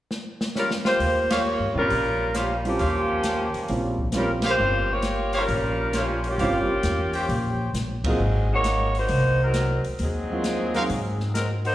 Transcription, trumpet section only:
1.30 G4 C5 C#5 F5
2.35 G4 C5 C#5 F5
2.79 G4 C5 C#5 F5
4.44 G4 C5 C#5 F5
5.34 G4 C5 C#5 F5
5.93 G4 C5 C#5 F5
6.39 G4 C5 C#5 F5
7.13 G4 C5 C#5 G5
10.74 F#4 A#4 C5 F5

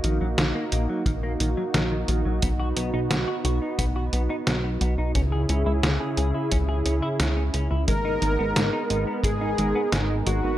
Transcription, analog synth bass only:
0.04 A#1
0.21 A#1
0.38 A#1
0.72 A#1
1.06 A#1
1.40 A#1
1.74 A#1
2.08 A#1
2.25 A#1
2.43 B1
2.77 B1
2.94 B1
3.11 B1
3.45 B1
3.79 B1
4.13 B1
4.47 B1
4.81 B1
4.98 B1
5.15 C#2
5.49 C#2
5.66 C#2
5.83 C#2
6.17 C#2
6.52 C#2
6.86 C#2
7.20 C#2
7.54 C#2
7.71 C#2
7.88 G#1
8.22 G#1
8.39 G#1
8.56 G#1
8.90 G#1
9.24 G#1
9.58 G#1
9.93 G#1
10.27 G#1
10.44 G#1

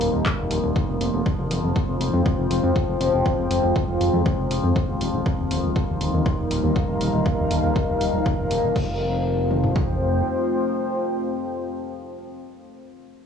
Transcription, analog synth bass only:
0.01 D#1
0.14 D#1
0.39 D#1
0.51 D#1
0.64 D#1
0.89 F1
1.01 F1
1.14 F1
1.39 F1
1.51 F1
1.64 F1
1.89 F1
2.01 F1
2.14 F2
2.39 F1
2.51 F1
2.64 F2
2.89 F1
3.01 F1
3.14 F1
3.39 F1
3.51 F1
3.64 F1
3.89 F1
4.01 F1
4.14 F2
4.39 F1
4.51 F1
4.64 F2
4.89 D#1
5.01 D#1
5.14 D#1
5.39 D#1
5.51 D#1
5.64 D#1
5.89 D#1
6.01 D#1
6.14 D#2
6.39 D#1
6.51 D#1
6.64 D#2
6.89 D#1
7.01 D#1
7.14 D#1
7.39 D#1
7.51 D#1
7.64 D#1
7.89 D#1
8.01 D#1
8.14 D#1
8.39 D#1
8.51 D#1
8.64 D#1
8.76 F1

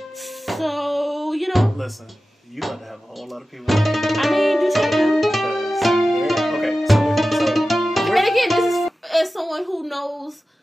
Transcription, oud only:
Already playing: C4
3.71 D#4
3.77 D#4
3.85 D#4
3.94 D#4
4.03 D#4
4.09 D#4
4.15 D#4
4.23 D4
4.75 D#4
4.83 D4
4.92 D#4
5.23 G#4
5.34 G4
5.85 F4
6.30 F4
6.37 D#4
6.90 D4
7.17 D#4
7.22 D#4
7.32 D#4
7.40 D#4
7.47 D#4
7.56 D#4
7.70 F4
7.96 G4
8.50 F4

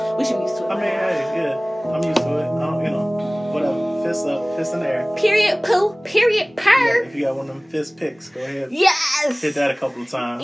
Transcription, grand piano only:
Already playing: F#4 B4 D#5
0.30 F#4 B4 D#5
1.84 E2
2.16 B2
2.51 E3
2.85 G#3
3.23 B3
3.60 E4
4.00 G#4
4.40 B4
4.81 E5

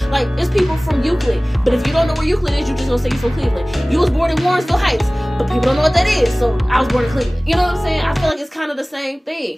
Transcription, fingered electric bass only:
Already playing: B1
0.91 A1
1.55 B1
1.85 A1
2.17 E1
2.48 F#1
3.43 F#1
3.74 C#2
4.07 B1
4.86 A#1
5.00 B1
5.96 A1
6.60 B1
6.90 A1
7.22 E1
7.53 F#1

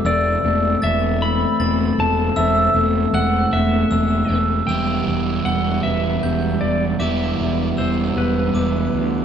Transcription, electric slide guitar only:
0.06 D5
0.84 E5
1.22 B5
2.00 A5
2.36 E5
3.14 F#5
3.53 E5
4.67 G5
5.45 F#5
5.83 E5
6.61 D5
7.00 E5
7.78 C5
8.18 B4

